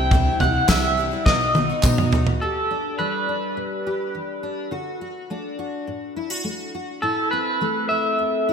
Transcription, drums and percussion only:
0.11 kick loud
0.11 floor tom loud
0.40 floor tom medium
0.69 kick loud
0.69 snare loud
0.69 clap loud
0.69 tambourine loud
1.26 kick loud
1.26 snare medium
1.55 high tom medium
1.83 kick loud
1.83 clap loud
1.83 mid tom medium
1.83 tambourine loud
1.98 mid tom medium
2.13 floor tom loud
2.27 floor tom loud

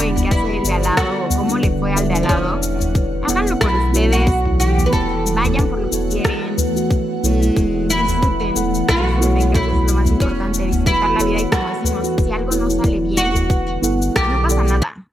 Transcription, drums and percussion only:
0.16 udu loud
0.16 cabasa soft
0.31 kick loud
0.31 cabasa soft
0.65 cabasa medium
0.83 cabasa soft
0.97 kick loud
0.97 cross-stick medium
0.97 cabasa soft
1.30 udu medium
1.30 cabasa medium
1.49 cabasa soft
1.63 kick loud
1.63 cabasa soft
1.97 cabasa medium
2.15 cabasa soft
2.29 kick loud
2.29 cabasa soft
2.63 cabasa medium
2.80 udu medium
2.80 cabasa soft
2.95 kick loud
2.95 cabasa soft
3.29 cabasa medium
3.47 cabasa soft
3.61 kick loud
3.61 cross-stick medium
3.61 cabasa soft
3.94 cabasa medium
4.13 cabasa soft
4.27 kick loud
4.27 cabasa soft
4.45 udu loud
4.60 cabasa medium
4.78 udu medium
4.78 cabasa soft
4.93 kick loud
4.93 cabasa soft
5.26 cabasa medium
5.44 udu medium
5.44 cabasa soft
5.59 kick loud
5.59 cabasa soft
5.92 cabasa medium
6.11 cabasa soft
6.25 kick loud
6.25 cross-stick medium
6.25 cabasa soft
6.58 udu medium
6.58 cabasa medium
6.77 cabasa soft
6.90 kick loud
6.90 cabasa soft
7.24 cabasa medium
7.43 cabasa soft
7.56 kick loud
7.56 cabasa soft
7.90 cabasa medium
8.07 udu medium
8.07 cabasa soft
8.22 kick loud
8.22 cabasa soft
8.56 cabasa medium
8.75 cabasa soft
8.88 kick loud
8.88 cross-stick medium
8.88 cabasa soft
9.22 cabasa medium
9.41 cabasa soft
9.54 kick loud
9.54 cabasa soft
9.73 udu medium
9.88 cabasa medium
10.06 udu medium
10.06 cabasa soft
10.20 kick loud
10.20 cabasa soft
10.54 cabasa medium
10.72 udu medium
10.72 cabasa soft
10.86 kick loud
10.86 cabasa soft
11.20 cabasa medium
11.38 cabasa soft
11.52 kick loud
11.52 cross-stick medium
11.52 cabasa soft
11.84 udu medium
11.84 cabasa medium
12.04 cabasa soft
12.18 kick loud
12.18 cabasa soft
12.52 cabasa medium
12.70 cabasa soft
12.84 kick loud
12.84 cabasa soft
13.17 cabasa medium
13.35 udu medium
13.35 cabasa soft
13.50 kick loud
13.50 cabasa soft
13.84 cabasa medium
14.02 cabasa soft
14.16 kick loud
14.16 cross-stick medium
14.16 cabasa soft
14.49 cabasa medium
14.68 cabasa soft

